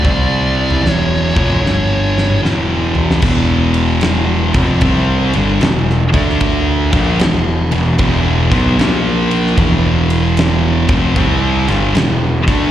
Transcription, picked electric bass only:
0.05 C2
0.85 E1
1.37 F1
1.65 G1
2.45 E1
3.22 E1
4.55 F1
4.81 C2
5.35 G1
5.61 E1
6.14 D2
6.93 A#1
7.20 E1
7.73 E1
7.99 E1
8.51 B1
8.79 A#1
9.57 E1
10.89 F1
11.16 C2
11.68 G1
11.96 E1
12.48 D2

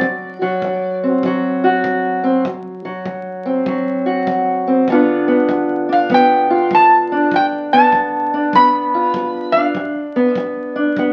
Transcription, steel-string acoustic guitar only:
Already playing: F#3 F#4
0.02 D2
0.42 F#3
0.64 D2
1.03 C4
1.24 D2 F#3
1.64 F#4
1.84 D2
2.24 C4
2.45 D2
2.85 F#3
3.06 D2
3.46 C4
3.66 D2 F#3
4.06 F#4
4.28 D2
4.67 C4
4.89 G2 D3 B3 D4 F4
5.28 B3
5.49 G2
5.89 D4
6.10 G2 B3
6.50 F4
6.72 G2
7.12 D4
7.34 G2
7.73 B3
7.94 G2
8.34 D4
8.55 G2 B3
8.94 F4
9.17 G2
9.56 D4
9.76 G2
10.16 B3
10.37 G2
10.76 D4
10.98 G2 B3

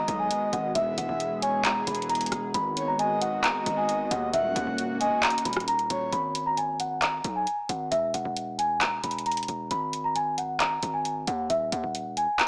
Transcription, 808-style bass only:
0.08 B1
0.53 G#1
0.75 E1
0.98 E1
1.09 E1
1.87 E1
2.32 E1
2.54 G#1
3.66 G#1
4.11 D#2
4.33 D#1
4.56 D#2
4.67 D#1
4.89 E1
5.45 D#1
5.90 D#1
6.12 G#1
7.24 B1
7.69 G#1
7.92 E1
8.14 E1
8.25 E1
9.04 E1
9.48 E1
9.71 G#1
10.83 G#1
11.27 D#2
11.50 D#1
11.72 D#2
11.83 D#1
12.06 E1

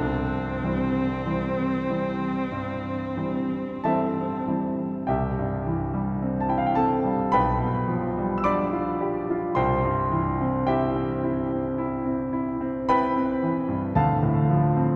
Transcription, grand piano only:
0.00 C2
0.64 E3 G3 C4
1.26 E3 G3 C4
1.89 E3 G3 C4
2.52 G2
3.17 E3 G3 C4
3.84 E3 G3 C4 A4 E5 A5
4.47 E3 G3 C4
5.07 C2 G4 E5 G5
5.39 G2
5.67 E3
5.94 G3
6.22 C4
6.40 A5
6.49 E4 G5
6.58 F5
6.67 G5
6.75 C4 A4 A5
7.04 G3
7.32 B1 B4 G5 B5
7.60 B2
7.88 F3
8.18 G3
8.38 E6
8.44 D4 D5 B5 D6
8.73 F4
9.01 G4
9.30 F4
9.55 C2 C5 G5 C6
9.85 G2
10.12 E3
10.41 C4
10.67 E4 G4 E5 G5
10.96 C4
11.24 E4
11.51 C4
11.78 E4
12.05 C4
12.33 E4
12.61 C4
12.89 E4 B4 G5 B5
13.16 C4
13.43 E3
13.68 G2
13.95 D2 A4 F5 A5
14.23 A2
14.50 F3
14.76 C4

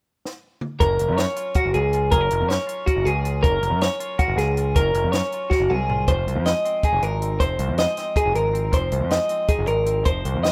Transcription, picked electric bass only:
0.81 F#1
1.00 F1
1.09 F#2
1.65 F#1
1.75 C#2
2.12 F#1
2.32 F1
2.41 F#2
2.96 F#1
3.06 C#2
3.44 F#1
3.61 F1
3.70 F#2
4.28 F#1
4.36 C#2
4.76 F#1
4.94 F1
5.04 F#2
5.60 F#1
5.70 C2
6.08 F1
6.27 C2
6.35 F2
6.93 F1
7.02 G#1
7.40 F1
7.59 C2
7.69 F2
8.26 F1
8.35 G#1
8.73 F1
8.92 C2
9.00 F2
9.59 F1
9.68 G#1
10.06 F1
10.25 C2
10.34 F2

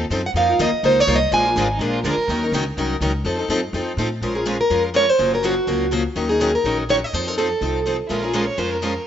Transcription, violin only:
1.56 D4
1.72 D#4
1.88 F4
2.04 A#4
8.07 E4 F4
8.22 G#4
8.34 A#4
8.46 C#5
8.58 C5
8.71 A#4

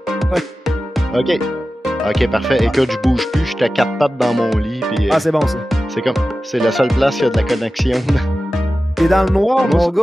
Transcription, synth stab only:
0.07 G3 D4 D#4 A#4
0.66 G3 D4 D#4 A#4
0.96 D#2 G3 C4 D#4 A#4
1.41 D#2 G3 C4 D#4 A#4
1.85 D#2 G3 C4 D#4 A#4
2.15 D#2 G3 C4 D#4 A#4
2.59 D#2 G3 C4 D#4 A#4
3.34 G3 D4 F4 A#4
3.78 G3 D4 F4 A#4
4.22 G3 D4 F4 A#4
4.82 G3 D4 F4 A#4
5.41 G3 D4 F4 A#4
5.71 G#3 D4 F4 A#4
6.16 G#3 D4 F4 A#4
6.60 G#3 D4 F4 A#4
6.90 G#3 D4 F4 A#4
7.34 G#3 D4 F4 A#4
8.09 G3 D4 D#4 A#4
8.53 G3 D4 D#4 A#4
8.98 G3 D4 D#4 A#4
9.57 G3 D4 D#4 A#4

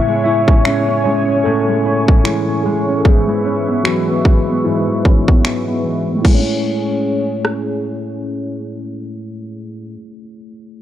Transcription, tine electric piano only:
Already playing: C#3 G#3 B3 E4 E5
0.24 E4 E5
0.64 C#4 C#5
1.04 C#4 C#5
1.44 A3 A4
2.24 E3 E4
2.63 G#3 G#4
2.98 A4
3.04 E3 G#3 B3 G#4
3.84 F#3 F#4
4.64 E3 E4
5.05 E3 G#3 B3
6.15 A3
6.22 E4
6.28 G#4
6.35 C#5

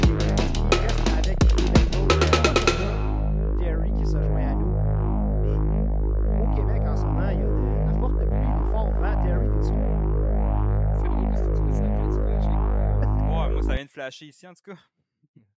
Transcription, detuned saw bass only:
0.03 G#1
0.55 D#1
1.06 G#1
1.41 G#1
1.93 F#1
2.10 D#2
2.62 D#1
2.79 G#1
8.31 G#1

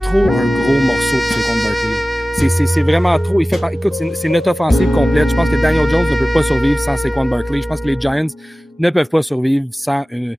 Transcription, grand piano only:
Already playing: A#3 C4 D#4 F#4 F5
0.20 G#3 A#3
0.27 C#4 F4
3.14 G#4
3.52 A#4
3.91 C5
4.30 C#5
4.69 A#2 A#3 C4 C#4 G#4

